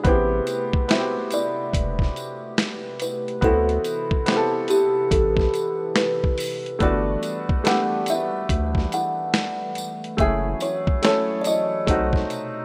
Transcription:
0.03 A1 C3 A3 B3 C4 E4 G4 B4, kick, closed hi-hat
0.08 G4
0.47 closed hi-hat, tambourine
0.73 kick
0.88 B3 C4 E4 F#4 E5, finger snap, snare, closed hi-hat
0.99 G4
1.31 D5, closed hi-hat, tambourine
1.73 E1, kick, closed hi-hat
1.99 kick, snare
2.16 closed hi-hat, tambourine
2.58 finger snap, snare, closed hi-hat
3.00 B4, closed hi-hat, tambourine
3.28 closed hi-hat
3.41 D2 C3 E3 B3 C4 E4 A4, kick, closed hi-hat
3.45 F#4
3.69 closed hi-hat
3.84 closed hi-hat, tambourine
4.11 kick
4.26 B3 C4 E4, finger snap, snare, closed hi-hat
4.30 G4
4.36 A4
4.68 G4, closed hi-hat, tambourine
5.11 A1 A4, kick, closed hi-hat
5.37 kick, snare
5.54 closed hi-hat, tambourine
5.96 B4, finger snap, snare, closed hi-hat
6.24 kick
6.38 open hi-hat, tambourine
6.66 closed hi-hat
6.79 G1 G3 A3 B3 D4 D5, kick, closed hi-hat
6.83 F#4
7.23 closed hi-hat, tambourine
7.49 kick
7.64 A3 B3 D4 F#5, finger snap, snare, closed hi-hat
7.68 G4
8.06 E5, closed hi-hat, tambourine
8.49 D2, kick, closed hi-hat
8.75 kick, snare
8.92 F#5, closed hi-hat, tambourine
9.34 finger snap, snare, closed hi-hat
9.75 closed hi-hat, tambourine
10.04 closed hi-hat
10.17 F#1 E3 F#3 A3 C#4 E4 F#4 G#4 E5, kick, closed hi-hat
10.60 C#5, closed hi-hat, tambourine
10.87 kick
11.02 A3 C#4 E4 C#5, finger snap, snare, closed hi-hat
11.06 A4
11.42 D5, closed hi-hat, tambourine
11.47 D#5
11.87 B1 B2 C3 A3 C4 D#4, kick, closed hi-hat
11.91 F#4
12.13 kick, snare
12.30 closed hi-hat, tambourine

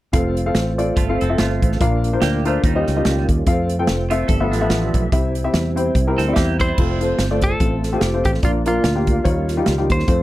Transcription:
0.13 F1 A3 C4 F4 A4 F5, kick, closed hi-hat
0.37 closed hi-hat
0.46 C4 F4 A4 F5
0.55 A1, snare, closed hi-hat
0.78 C4 F4 A4 D5, closed hi-hat
0.97 G1 A3 F4, kick, closed hi-hat
1.09 C4 F4 A4 F5
1.21 F1 C4 A4, closed hi-hat
1.30 C4 F4 A4 E5
1.38 G1 A3 F4, snare, closed hi-hat
1.62 A1, kick, closed hi-hat
1.72 snare
1.79 A#1 A#2 A#3 D4 F4 A#4 F5, kick, closed hi-hat
2.04 closed hi-hat
2.13 D4 F4 A#4 C5
2.22 D2 A#3 G4, snare, closed hi-hat
2.45 A3 D4 F4 A#4 C5, closed hi-hat
2.63 D#2 D#3 G3 C#4 D#4, kick, closed hi-hat
2.75 C#4 F4 G4 D#5
2.87 C#2, snare, closed hi-hat
2.96 C#4 F4 G4 D#5
3.05 C#2, snare, closed hi-hat
3.29 D#2, kick, closed hi-hat
3.45 F2 A3 C4 F4 A4 F5, kick, closed hi-hat
3.70 closed hi-hat
3.79 C4 F4 A4 G5
3.87 F1, snare, closed hi-hat
4.10 A3 C4 F4 A4 E5, closed hi-hat
4.28 G1 G2 F3 B3 G4 A4 E5, kick, closed hi-hat
4.40 B3 F4 A4 E5
4.52 A1 F3 D4, snare, closed hi-hat
4.61 B3 F4 A4 E5
4.70 A1, snare, closed hi-hat
4.94 B1, kick, closed hi-hat
5.12 C2 C3 G3 C4 E4 G4 E5, kick, closed hi-hat
5.35 closed hi-hat
5.44 C4 E4 G4 E5
5.54 E2, snare, closed hi-hat
5.76 C4 E4 G4 C5, closed hi-hat
5.95 C2, kick, closed hi-hat
6.07 C4 E4 G4 A#4
6.18 D2 C4 A4, snare, closed hi-hat
6.28 C4 E4 G4 D5
6.33 E2 A#3 G4 E5, kick, snare, closed hi-hat
6.59 G3 E4 C5, kick, closed hi-hat
6.78 F1 A3 C4 F4 C5, kick, crash
7.01 A3 C4 F4 C5, closed hi-hat
7.19 G1, snare, closed hi-hat
7.31 A3 C4 F4 D5
7.41 A4, kick, closed hi-hat
7.60 A1 A3 C4 F4 A4, kick, closed hi-hat
7.83 snare, closed hi-hat
7.92 A3 C4 F4 G4
8.01 F1 G4, snare, closed hi-hat
8.13 A3 C4 F4 C5
8.25 A1 G4, kick, closed hi-hat
8.34 snare
8.43 A#1 A#2 A#3 D4 F4 D5, kick, closed hi-hat
8.66 A#3 D4 F4 A#4, closed hi-hat
8.84 D2, snare, closed hi-hat
8.95 A#3 D4 F4 G4
9.07 kick, closed hi-hat
9.24 D#2 D#3 G3 C#4 D#4 F4 C#5, kick, closed hi-hat
9.48 snare, closed hi-hat
9.57 G3 D#4 F4 G4
9.66 C#2, snare, closed hi-hat
9.78 G3 D#4 F4 G4
9.90 D#2 C5, kick, closed hi-hat
9.99 snare
10.07 F2 A3 C4 F4 C5, kick, closed hi-hat

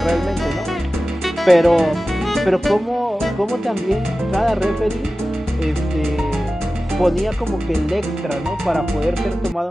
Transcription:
Already playing: E1 C#4 C#5
0.08 G3 B3 D4 F#4, high bongo, high conga, high timbale, maracas
0.22 high bongo, high conga, maracas
0.37 G3 B3 D4 E4 F#4 E5, high bongo, high conga, high timbale, maracas
0.50 A1, high conga, high timbale, maracas
0.65 G3 B3 C#4 E4 F#4 F#5, high bongo, high conga, maracas
0.79 C#2, high bongo, high conga, high timbale, maracas
0.93 D2 G3 B3 C#4 E4, high bongo, low bongo, high conga, high timbale, low timbale, maracas
1.08 high bongo, high timbale, maracas
1.22 F#3 A3 C#4 E4 F#4 F#5, high bongo, high conga, high timbale, maracas
1.36 E4 E5, high conga, high timbale, maracas
1.50 F#3 A3 C#4 E4, high bongo, high conga, high timbale, maracas
1.64 A1 C#4 C#5, high bongo, high conga, high timbale, maracas
1.78 F#3 A3 C#4 D4 E4 D5, high bongo, high conga, low conga, high timbale, maracas
1.93 E4 E5, high bongo, high conga, low conga, maracas
2.06 B1 F#3 A3 C#4 E4 F#4 F#5, high bongo, low bongo, high timbale, maracas
2.21 G#4 G#5, high bongo, high conga, high timbale, maracas
2.35 B1 A3 B3 D4 D5, low bongo, high conga, high timbale, maracas
2.63 B1 A3 B3 D4 D5, low bongo, high conga, high timbale, maracas
3.20 C2 G#3 A#3 C4 E4 E5, low bongo, high conga, high timbale, maracas
3.49 G3 A3 E4, high bongo, high conga, high timbale, maracas
3.63 high conga, high timbale, maracas
3.77 high bongo, high conga, high timbale, maracas
3.91 C2 F5, high bongo, high conga, high timbale, maracas
4.05 E5, high bongo, high conga, low conga, high timbale, maracas
4.19 G3 A3 E4 C5, high bongo, high conga, low conga, maracas
4.33 F#1, high bongo, low bongo, high timbale, low timbale, maracas
4.48 high bongo, high conga, high timbale, maracas
4.62 G#3 A3 E4 C#5, high bongo, high timbale, maracas
4.76 high bongo, maracas
4.90 high bongo, high conga, high timbale, maracas
5.05 B1, high conga, high timbale, maracas
5.19 A3 C#4 D#4, high bongo, high conga, maracas
5.33 high bongo, high conga, high timbale, maracas
5.47 C#2, high bongo, low bongo, high conga, high timbale, low timbale, maracas
5.62 high bongo, high timbale, maracas
5.76 F3 C4 D#4, high bongo, high conga, high timbale, maracas
5.90 high conga, high timbale, maracas
6.04 high bongo, high conga, high timbale, maracas
6.18 G#1 A#5, high bongo, high conga, high timbale, maracas
6.33 G#5, high bongo, high conga, low conga, high timbale, maracas
6.47 F5, high bongo, high conga, maracas
6.61 E1, high bongo, low bongo, high conga, high timbale, low timbale, maracas
6.75 high bongo, high conga, high timbale, maracas
6.89 G3 A#3 D4 G5, high bongo, high conga, high timbale, maracas
7.04 high bongo, maracas
7.18 high bongo, high conga, high timbale, maracas
7.32 A1, high conga, high timbale, maracas
7.46 G3 C#4 E4, high bongo, high conga, maracas
7.61 high bongo, high conga, high timbale, maracas
7.74 D2, high bongo, low bongo, high conga, high timbale, low timbale, maracas
7.88 high bongo, high timbale, maracas
8.03 F3 C4 E4, high bongo, high conga, high timbale, maracas
8.17 high conga, high timbale, maracas
8.31 high bongo, high conga, high timbale, maracas
8.44 A1 A#5, high bongo, high conga, high timbale, maracas
8.59 A5, high bongo, high conga, low conga, high timbale, maracas
8.74 F3 C4 E4 F5, high bongo, high conga, maracas
8.88 G1, high bongo, low bongo, high conga, high timbale, low timbale, maracas
9.02 high bongo, high conga, high timbale, maracas
9.16 A3 A#3 F4 G5, high bongo, high conga, high timbale, maracas
9.31 high bongo, high conga, maracas
9.45 high bongo, high conga, high timbale, maracas

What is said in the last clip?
realmente, ¿no? Pero, pero como, como también cada referee este, ponía como que el extra, ¿no? Para poder ser tomado